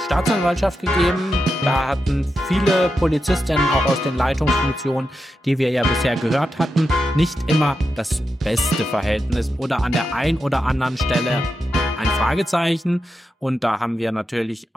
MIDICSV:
0, 0, Header, 1, 5, 480
1, 0, Start_track
1, 0, Tempo, 604230
1, 1643, Time_signature, 4, 2, 24, 8
1, 11400, End_track
2, 0, Start_track
2, 0, Title_t, "Clean electric guitar"
2, 0, Program_c, 0, 27
2, 206, Note_on_c, 0, 65, 87
2, 213, Note_on_c, 0, 71, 80
2, 220, Note_on_c, 0, 77, 107
2, 349, Note_off_c, 0, 65, 0
2, 352, Note_off_c, 0, 71, 0
2, 356, Note_off_c, 0, 77, 0
2, 1053, Note_on_c, 0, 75, 83
2, 1062, Note_on_c, 0, 71, 84
2, 1066, Note_on_c, 0, 65, 79
2, 1157, Note_off_c, 0, 65, 0
2, 1164, Note_off_c, 0, 71, 0
2, 1166, Note_on_c, 0, 65, 65
2, 1170, Note_off_c, 0, 75, 0
2, 1174, Note_on_c, 0, 71, 65
2, 1180, Note_on_c, 0, 75, 77
2, 1279, Note_off_c, 0, 65, 0
2, 1282, Note_off_c, 0, 71, 0
2, 1283, Note_off_c, 0, 75, 0
2, 1292, Note_on_c, 0, 75, 87
2, 1299, Note_on_c, 0, 71, 84
2, 1304, Note_on_c, 0, 65, 73
2, 1422, Note_off_c, 0, 75, 0
2, 1425, Note_off_c, 0, 71, 0
2, 1428, Note_off_c, 0, 65, 0
2, 2117, Note_on_c, 0, 65, 84
2, 2127, Note_on_c, 0, 71, 99
2, 2129, Note_on_c, 0, 75, 91
2, 2262, Note_off_c, 0, 65, 0
2, 2267, Note_off_c, 0, 71, 0
2, 2268, Note_off_c, 0, 75, 0
2, 2955, Note_on_c, 0, 75, 83
2, 2964, Note_on_c, 0, 71, 86
2, 2969, Note_on_c, 0, 65, 74
2, 3061, Note_off_c, 0, 65, 0
2, 3069, Note_off_c, 0, 71, 0
2, 3071, Note_on_c, 0, 65, 94
2, 3072, Note_off_c, 0, 75, 0
2, 3078, Note_on_c, 0, 71, 96
2, 3082, Note_on_c, 0, 75, 110
2, 3239, Note_off_c, 0, 65, 0
2, 3243, Note_off_c, 0, 71, 0
2, 3244, Note_off_c, 0, 75, 0
2, 3552, Note_on_c, 0, 65, 90
2, 3561, Note_on_c, 0, 71, 99
2, 3569, Note_on_c, 0, 75, 89
2, 3721, Note_off_c, 0, 65, 0
2, 3726, Note_off_c, 0, 71, 0
2, 3731, Note_off_c, 0, 75, 0
2, 4636, Note_on_c, 0, 75, 107
2, 4645, Note_on_c, 0, 71, 96
2, 4652, Note_on_c, 0, 65, 91
2, 4801, Note_off_c, 0, 75, 0
2, 4806, Note_off_c, 0, 71, 0
2, 4811, Note_off_c, 0, 65, 0
2, 5958, Note_on_c, 0, 65, 91
2, 5968, Note_on_c, 0, 71, 80
2, 5972, Note_on_c, 0, 75, 87
2, 6102, Note_off_c, 0, 65, 0
2, 6107, Note_off_c, 0, 71, 0
2, 6109, Note_off_c, 0, 75, 0
2, 6812, Note_on_c, 0, 75, 86
2, 6822, Note_on_c, 0, 71, 74
2, 6826, Note_on_c, 0, 65, 61
2, 6910, Note_off_c, 0, 65, 0
2, 6920, Note_off_c, 0, 71, 0
2, 6920, Note_on_c, 0, 65, 75
2, 6925, Note_off_c, 0, 75, 0
2, 6930, Note_on_c, 0, 71, 86
2, 6935, Note_on_c, 0, 75, 82
2, 7084, Note_off_c, 0, 65, 0
2, 7089, Note_off_c, 0, 71, 0
2, 7091, Note_off_c, 0, 75, 0
2, 7887, Note_on_c, 0, 65, 86
2, 7894, Note_on_c, 0, 71, 77
2, 7899, Note_on_c, 0, 77, 104
2, 8028, Note_off_c, 0, 65, 0
2, 8032, Note_off_c, 0, 71, 0
2, 8034, Note_off_c, 0, 77, 0
2, 8736, Note_on_c, 0, 75, 73
2, 8743, Note_on_c, 0, 71, 70
2, 8748, Note_on_c, 0, 65, 61
2, 8837, Note_off_c, 0, 65, 0
2, 8843, Note_off_c, 0, 71, 0
2, 8846, Note_on_c, 0, 65, 61
2, 8851, Note_off_c, 0, 75, 0
2, 8853, Note_on_c, 0, 71, 69
2, 8861, Note_on_c, 0, 75, 69
2, 8959, Note_off_c, 0, 65, 0
2, 8962, Note_off_c, 0, 71, 0
2, 8967, Note_off_c, 0, 75, 0
2, 8975, Note_on_c, 0, 75, 78
2, 8981, Note_on_c, 0, 71, 73
2, 8988, Note_on_c, 0, 65, 69
2, 9128, Note_off_c, 0, 75, 0
2, 9131, Note_off_c, 0, 71, 0
2, 9134, Note_off_c, 0, 65, 0
2, 9326, Note_on_c, 0, 65, 73
2, 9332, Note_on_c, 0, 71, 66
2, 9339, Note_on_c, 0, 75, 78
2, 9476, Note_off_c, 0, 65, 0
2, 9479, Note_off_c, 0, 71, 0
2, 9483, Note_off_c, 0, 75, 0
2, 9569, Note_on_c, 0, 65, 93
2, 9573, Note_on_c, 0, 71, 90
2, 9583, Note_on_c, 0, 75, 97
2, 9718, Note_off_c, 0, 65, 0
2, 9720, Note_off_c, 0, 71, 0
2, 9725, Note_off_c, 0, 75, 0
2, 11400, End_track
3, 0, Start_track
3, 0, Title_t, "Horn section"
3, 0, Program_c, 1, 61
3, 91, Note_on_c, 1, 65, 74
3, 95, Note_on_c, 1, 56, 85
3, 97, Note_on_c, 1, 73, 90
3, 182, Note_off_c, 1, 65, 0
3, 185, Note_off_c, 1, 56, 0
3, 186, Note_off_c, 1, 73, 0
3, 200, Note_on_c, 1, 77, 97
3, 202, Note_on_c, 1, 59, 93
3, 202, Note_on_c, 1, 68, 77
3, 394, Note_off_c, 1, 77, 0
3, 395, Note_off_c, 1, 59, 0
3, 396, Note_off_c, 1, 68, 0
3, 688, Note_on_c, 1, 56, 109
3, 689, Note_on_c, 1, 73, 115
3, 692, Note_on_c, 1, 65, 106
3, 879, Note_off_c, 1, 56, 0
3, 879, Note_off_c, 1, 73, 0
3, 881, Note_off_c, 1, 65, 0
3, 1875, Note_on_c, 1, 56, 78
3, 1878, Note_on_c, 1, 65, 85
3, 1878, Note_on_c, 1, 71, 93
3, 1980, Note_off_c, 1, 56, 0
3, 1981, Note_off_c, 1, 65, 0
3, 1982, Note_off_c, 1, 71, 0
3, 2008, Note_on_c, 1, 73, 98
3, 2009, Note_on_c, 1, 56, 92
3, 2012, Note_on_c, 1, 65, 79
3, 2099, Note_off_c, 1, 56, 0
3, 2099, Note_off_c, 1, 73, 0
3, 2101, Note_off_c, 1, 65, 0
3, 2113, Note_on_c, 1, 59, 101
3, 2113, Note_on_c, 1, 68, 98
3, 2115, Note_on_c, 1, 77, 102
3, 2308, Note_off_c, 1, 59, 0
3, 2309, Note_off_c, 1, 68, 0
3, 2309, Note_off_c, 1, 77, 0
3, 2597, Note_on_c, 1, 77, 84
3, 2598, Note_on_c, 1, 68, 71
3, 2601, Note_on_c, 1, 59, 75
3, 2675, Note_off_c, 1, 77, 0
3, 2676, Note_off_c, 1, 68, 0
3, 2677, Note_off_c, 1, 59, 0
3, 2827, Note_on_c, 1, 65, 121
3, 2831, Note_on_c, 1, 56, 121
3, 2831, Note_on_c, 1, 73, 127
3, 3024, Note_off_c, 1, 65, 0
3, 3027, Note_off_c, 1, 56, 0
3, 3027, Note_off_c, 1, 73, 0
3, 3551, Note_on_c, 1, 65, 119
3, 3553, Note_on_c, 1, 56, 108
3, 3556, Note_on_c, 1, 71, 112
3, 3678, Note_off_c, 1, 65, 0
3, 3679, Note_off_c, 1, 56, 0
3, 3681, Note_off_c, 1, 71, 0
3, 4638, Note_on_c, 1, 71, 102
3, 4643, Note_on_c, 1, 56, 105
3, 4643, Note_on_c, 1, 65, 98
3, 4761, Note_off_c, 1, 71, 0
3, 4765, Note_off_c, 1, 56, 0
3, 4765, Note_off_c, 1, 65, 0
3, 5482, Note_on_c, 1, 65, 104
3, 5482, Note_on_c, 1, 71, 112
3, 5485, Note_on_c, 1, 56, 107
3, 5634, Note_off_c, 1, 71, 0
3, 5635, Note_off_c, 1, 65, 0
3, 5637, Note_off_c, 1, 56, 0
3, 9321, Note_on_c, 1, 65, 97
3, 9322, Note_on_c, 1, 71, 94
3, 9325, Note_on_c, 1, 56, 97
3, 9428, Note_off_c, 1, 65, 0
3, 9428, Note_off_c, 1, 71, 0
3, 9430, Note_off_c, 1, 56, 0
3, 9567, Note_on_c, 1, 71, 91
3, 9568, Note_on_c, 1, 65, 89
3, 9573, Note_on_c, 1, 56, 87
3, 9735, Note_off_c, 1, 71, 0
3, 9736, Note_off_c, 1, 65, 0
3, 9739, Note_off_c, 1, 56, 0
3, 11400, End_track
4, 0, Start_track
4, 0, Title_t, "Analog synth bass"
4, 0, Program_c, 2, 38
4, 96, Note_on_c, 2, 35, 98
4, 183, Note_off_c, 2, 35, 0
4, 328, Note_on_c, 2, 35, 45
4, 374, Note_off_c, 2, 35, 0
4, 441, Note_on_c, 2, 35, 93
4, 541, Note_off_c, 2, 35, 0
4, 684, Note_on_c, 2, 37, 83
4, 870, Note_off_c, 2, 37, 0
4, 1059, Note_on_c, 2, 37, 90
4, 1143, Note_off_c, 2, 37, 0
4, 1287, Note_on_c, 2, 49, 111
4, 1376, Note_off_c, 2, 49, 0
4, 1523, Note_on_c, 2, 36, 87
4, 1613, Note_off_c, 2, 36, 0
4, 1639, Note_on_c, 2, 37, 114
4, 1826, Note_off_c, 2, 37, 0
4, 2008, Note_on_c, 2, 35, 96
4, 2096, Note_off_c, 2, 35, 0
4, 2241, Note_on_c, 2, 37, 44
4, 2288, Note_off_c, 2, 37, 0
4, 2357, Note_on_c, 2, 37, 101
4, 2457, Note_off_c, 2, 37, 0
4, 2605, Note_on_c, 2, 35, 101
4, 2789, Note_off_c, 2, 35, 0
4, 2971, Note_on_c, 2, 37, 89
4, 3057, Note_off_c, 2, 37, 0
4, 3311, Note_on_c, 2, 37, 97
4, 3413, Note_off_c, 2, 37, 0
4, 3442, Note_on_c, 2, 36, 90
4, 3531, Note_off_c, 2, 36, 0
4, 3559, Note_on_c, 2, 37, 115
4, 3725, Note_off_c, 2, 37, 0
4, 4643, Note_on_c, 2, 37, 99
4, 4805, Note_off_c, 2, 37, 0
4, 5477, Note_on_c, 2, 37, 104
4, 5664, Note_off_c, 2, 37, 0
4, 5849, Note_on_c, 2, 35, 86
4, 5936, Note_off_c, 2, 35, 0
4, 6090, Note_on_c, 2, 37, 46
4, 6135, Note_off_c, 2, 37, 0
4, 6201, Note_on_c, 2, 37, 101
4, 6299, Note_off_c, 2, 37, 0
4, 6444, Note_on_c, 2, 35, 86
4, 6629, Note_off_c, 2, 35, 0
4, 6816, Note_on_c, 2, 37, 93
4, 6900, Note_off_c, 2, 37, 0
4, 7166, Note_on_c, 2, 37, 93
4, 7263, Note_off_c, 2, 37, 0
4, 7292, Note_on_c, 2, 36, 87
4, 7378, Note_off_c, 2, 36, 0
4, 7405, Note_on_c, 2, 37, 111
4, 7590, Note_off_c, 2, 37, 0
4, 7774, Note_on_c, 2, 35, 82
4, 7860, Note_off_c, 2, 35, 0
4, 8019, Note_on_c, 2, 35, 46
4, 8062, Note_off_c, 2, 35, 0
4, 8131, Note_on_c, 2, 35, 95
4, 8227, Note_off_c, 2, 35, 0
4, 8370, Note_on_c, 2, 37, 78
4, 8554, Note_off_c, 2, 37, 0
4, 8744, Note_on_c, 2, 37, 100
4, 8827, Note_off_c, 2, 37, 0
4, 8975, Note_on_c, 2, 49, 93
4, 9062, Note_off_c, 2, 49, 0
4, 9213, Note_on_c, 2, 36, 92
4, 9301, Note_off_c, 2, 36, 0
4, 9329, Note_on_c, 2, 37, 93
4, 9468, Note_off_c, 2, 37, 0
4, 9570, Note_on_c, 2, 37, 105
4, 9793, Note_off_c, 2, 37, 0
4, 11400, End_track
5, 0, Start_track
5, 0, Title_t, "Drums"
5, 95, Note_on_c, 9, 36, 95
5, 97, Note_on_c, 9, 42, 55
5, 174, Note_off_c, 9, 36, 0
5, 177, Note_off_c, 9, 42, 0
5, 201, Note_on_c, 9, 54, 91
5, 216, Note_on_c, 9, 38, 114
5, 281, Note_off_c, 9, 54, 0
5, 295, Note_off_c, 9, 38, 0
5, 330, Note_on_c, 9, 42, 40
5, 410, Note_off_c, 9, 42, 0
5, 445, Note_on_c, 9, 42, 76
5, 525, Note_off_c, 9, 42, 0
5, 576, Note_on_c, 9, 42, 55
5, 656, Note_off_c, 9, 42, 0
5, 683, Note_on_c, 9, 42, 83
5, 763, Note_off_c, 9, 42, 0
5, 813, Note_on_c, 9, 36, 82
5, 815, Note_on_c, 9, 42, 36
5, 893, Note_off_c, 9, 36, 0
5, 894, Note_off_c, 9, 42, 0
5, 921, Note_on_c, 9, 46, 79
5, 930, Note_on_c, 9, 38, 35
5, 1000, Note_off_c, 9, 46, 0
5, 1009, Note_off_c, 9, 38, 0
5, 1049, Note_on_c, 9, 42, 49
5, 1057, Note_on_c, 9, 36, 91
5, 1129, Note_off_c, 9, 42, 0
5, 1137, Note_off_c, 9, 36, 0
5, 1162, Note_on_c, 9, 54, 108
5, 1164, Note_on_c, 9, 38, 113
5, 1242, Note_off_c, 9, 54, 0
5, 1243, Note_off_c, 9, 38, 0
5, 1290, Note_on_c, 9, 38, 38
5, 1369, Note_off_c, 9, 38, 0
5, 1394, Note_on_c, 9, 42, 70
5, 1397, Note_on_c, 9, 36, 96
5, 1474, Note_off_c, 9, 42, 0
5, 1477, Note_off_c, 9, 36, 0
5, 1525, Note_on_c, 9, 42, 53
5, 1604, Note_off_c, 9, 42, 0
5, 1640, Note_on_c, 9, 42, 111
5, 1642, Note_on_c, 9, 36, 107
5, 1719, Note_off_c, 9, 42, 0
5, 1721, Note_off_c, 9, 36, 0
5, 1771, Note_on_c, 9, 42, 38
5, 1851, Note_off_c, 9, 42, 0
5, 1876, Note_on_c, 9, 36, 85
5, 1876, Note_on_c, 9, 42, 90
5, 1955, Note_off_c, 9, 36, 0
5, 1955, Note_off_c, 9, 42, 0
5, 2009, Note_on_c, 9, 42, 52
5, 2089, Note_off_c, 9, 42, 0
5, 2118, Note_on_c, 9, 54, 96
5, 2127, Note_on_c, 9, 38, 115
5, 2197, Note_off_c, 9, 54, 0
5, 2206, Note_off_c, 9, 38, 0
5, 2248, Note_on_c, 9, 42, 41
5, 2327, Note_off_c, 9, 42, 0
5, 2359, Note_on_c, 9, 36, 100
5, 2363, Note_on_c, 9, 42, 73
5, 2439, Note_off_c, 9, 36, 0
5, 2443, Note_off_c, 9, 42, 0
5, 2492, Note_on_c, 9, 42, 52
5, 2572, Note_off_c, 9, 42, 0
5, 2600, Note_on_c, 9, 42, 98
5, 2605, Note_on_c, 9, 36, 93
5, 2680, Note_off_c, 9, 42, 0
5, 2685, Note_off_c, 9, 36, 0
5, 2733, Note_on_c, 9, 42, 37
5, 2812, Note_off_c, 9, 42, 0
5, 2838, Note_on_c, 9, 46, 72
5, 2841, Note_on_c, 9, 36, 101
5, 2847, Note_on_c, 9, 38, 35
5, 2917, Note_off_c, 9, 46, 0
5, 2921, Note_off_c, 9, 36, 0
5, 2926, Note_off_c, 9, 38, 0
5, 2967, Note_on_c, 9, 42, 57
5, 2973, Note_on_c, 9, 36, 83
5, 3047, Note_off_c, 9, 42, 0
5, 3052, Note_off_c, 9, 36, 0
5, 3075, Note_on_c, 9, 54, 106
5, 3086, Note_on_c, 9, 38, 122
5, 3155, Note_off_c, 9, 54, 0
5, 3166, Note_off_c, 9, 38, 0
5, 3216, Note_on_c, 9, 38, 39
5, 3295, Note_off_c, 9, 38, 0
5, 3323, Note_on_c, 9, 42, 74
5, 3402, Note_off_c, 9, 42, 0
5, 3450, Note_on_c, 9, 42, 61
5, 3529, Note_off_c, 9, 42, 0
5, 3558, Note_on_c, 9, 36, 112
5, 3559, Note_on_c, 9, 49, 86
5, 3566, Note_on_c, 9, 38, 96
5, 3638, Note_off_c, 9, 36, 0
5, 3639, Note_off_c, 9, 49, 0
5, 3645, Note_off_c, 9, 38, 0
5, 4644, Note_on_c, 9, 36, 112
5, 4645, Note_on_c, 9, 49, 82
5, 4652, Note_on_c, 9, 38, 107
5, 4724, Note_off_c, 9, 36, 0
5, 4725, Note_off_c, 9, 49, 0
5, 4731, Note_off_c, 9, 38, 0
5, 4892, Note_on_c, 9, 38, 62
5, 4971, Note_off_c, 9, 38, 0
5, 5007, Note_on_c, 9, 38, 92
5, 5087, Note_off_c, 9, 38, 0
5, 5242, Note_on_c, 9, 38, 96
5, 5322, Note_off_c, 9, 38, 0
5, 5370, Note_on_c, 9, 38, 98
5, 5450, Note_off_c, 9, 38, 0
5, 5477, Note_on_c, 9, 42, 100
5, 5478, Note_on_c, 9, 36, 114
5, 5557, Note_off_c, 9, 42, 0
5, 5558, Note_off_c, 9, 36, 0
5, 5606, Note_on_c, 9, 42, 37
5, 5686, Note_off_c, 9, 42, 0
5, 5712, Note_on_c, 9, 42, 81
5, 5715, Note_on_c, 9, 36, 82
5, 5791, Note_off_c, 9, 42, 0
5, 5794, Note_off_c, 9, 36, 0
5, 5851, Note_on_c, 9, 42, 52
5, 5930, Note_off_c, 9, 42, 0
5, 5956, Note_on_c, 9, 54, 95
5, 5970, Note_on_c, 9, 38, 104
5, 6035, Note_off_c, 9, 54, 0
5, 6049, Note_off_c, 9, 38, 0
5, 6087, Note_on_c, 9, 42, 33
5, 6166, Note_off_c, 9, 42, 0
5, 6200, Note_on_c, 9, 36, 105
5, 6203, Note_on_c, 9, 42, 63
5, 6280, Note_off_c, 9, 36, 0
5, 6283, Note_off_c, 9, 42, 0
5, 6332, Note_on_c, 9, 42, 46
5, 6412, Note_off_c, 9, 42, 0
5, 6438, Note_on_c, 9, 42, 89
5, 6447, Note_on_c, 9, 36, 93
5, 6518, Note_off_c, 9, 42, 0
5, 6527, Note_off_c, 9, 36, 0
5, 6571, Note_on_c, 9, 42, 38
5, 6650, Note_off_c, 9, 42, 0
5, 6676, Note_on_c, 9, 46, 75
5, 6684, Note_on_c, 9, 36, 90
5, 6685, Note_on_c, 9, 38, 34
5, 6755, Note_off_c, 9, 46, 0
5, 6764, Note_off_c, 9, 36, 0
5, 6764, Note_off_c, 9, 38, 0
5, 6809, Note_on_c, 9, 42, 53
5, 6817, Note_on_c, 9, 36, 88
5, 6889, Note_off_c, 9, 42, 0
5, 6897, Note_off_c, 9, 36, 0
5, 6918, Note_on_c, 9, 54, 94
5, 6925, Note_on_c, 9, 38, 118
5, 6997, Note_off_c, 9, 54, 0
5, 7005, Note_off_c, 9, 38, 0
5, 7053, Note_on_c, 9, 42, 39
5, 7132, Note_off_c, 9, 42, 0
5, 7170, Note_on_c, 9, 42, 63
5, 7249, Note_off_c, 9, 42, 0
5, 7297, Note_on_c, 9, 42, 55
5, 7377, Note_off_c, 9, 42, 0
5, 7405, Note_on_c, 9, 42, 117
5, 7408, Note_on_c, 9, 36, 111
5, 7485, Note_off_c, 9, 42, 0
5, 7487, Note_off_c, 9, 36, 0
5, 7536, Note_on_c, 9, 42, 36
5, 7615, Note_off_c, 9, 42, 0
5, 7641, Note_on_c, 9, 42, 83
5, 7720, Note_off_c, 9, 42, 0
5, 7775, Note_on_c, 9, 36, 99
5, 7777, Note_on_c, 9, 42, 57
5, 7854, Note_off_c, 9, 36, 0
5, 7857, Note_off_c, 9, 42, 0
5, 7887, Note_on_c, 9, 54, 89
5, 7899, Note_on_c, 9, 38, 104
5, 7967, Note_off_c, 9, 54, 0
5, 7979, Note_off_c, 9, 38, 0
5, 8019, Note_on_c, 9, 42, 35
5, 8098, Note_off_c, 9, 42, 0
5, 8133, Note_on_c, 9, 42, 67
5, 8213, Note_off_c, 9, 42, 0
5, 8263, Note_on_c, 9, 42, 55
5, 8343, Note_off_c, 9, 42, 0
5, 8373, Note_on_c, 9, 42, 84
5, 8452, Note_off_c, 9, 42, 0
5, 8500, Note_on_c, 9, 36, 89
5, 8503, Note_on_c, 9, 42, 37
5, 8579, Note_off_c, 9, 36, 0
5, 8583, Note_off_c, 9, 42, 0
5, 8615, Note_on_c, 9, 46, 76
5, 8624, Note_on_c, 9, 38, 38
5, 8694, Note_off_c, 9, 46, 0
5, 8703, Note_off_c, 9, 38, 0
5, 8745, Note_on_c, 9, 36, 84
5, 8745, Note_on_c, 9, 42, 46
5, 8825, Note_off_c, 9, 36, 0
5, 8825, Note_off_c, 9, 42, 0
5, 8849, Note_on_c, 9, 54, 90
5, 8860, Note_on_c, 9, 38, 113
5, 8928, Note_off_c, 9, 54, 0
5, 8939, Note_off_c, 9, 38, 0
5, 9089, Note_on_c, 9, 36, 88
5, 9093, Note_on_c, 9, 42, 70
5, 9168, Note_off_c, 9, 36, 0
5, 9172, Note_off_c, 9, 42, 0
5, 9223, Note_on_c, 9, 42, 50
5, 9303, Note_off_c, 9, 42, 0
5, 9328, Note_on_c, 9, 54, 87
5, 9330, Note_on_c, 9, 36, 104
5, 9337, Note_on_c, 9, 38, 80
5, 9407, Note_off_c, 9, 54, 0
5, 9409, Note_off_c, 9, 36, 0
5, 9416, Note_off_c, 9, 38, 0
5, 9570, Note_on_c, 9, 36, 101
5, 9570, Note_on_c, 9, 49, 87
5, 9571, Note_on_c, 9, 54, 77
5, 9650, Note_off_c, 9, 36, 0
5, 9650, Note_off_c, 9, 49, 0
5, 9650, Note_off_c, 9, 54, 0
5, 11400, End_track
0, 0, End_of_file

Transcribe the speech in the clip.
Staatsanwaltschaft gegeben. Da hatten viele Polizistinnen auch aus den Leitungsfunktionen, die wir ja bisher gehört hatten, nicht immer das beste Verhältnis oder an der ein oder anderen Stelle ein Fragezeichen. Und da haben wir natürlich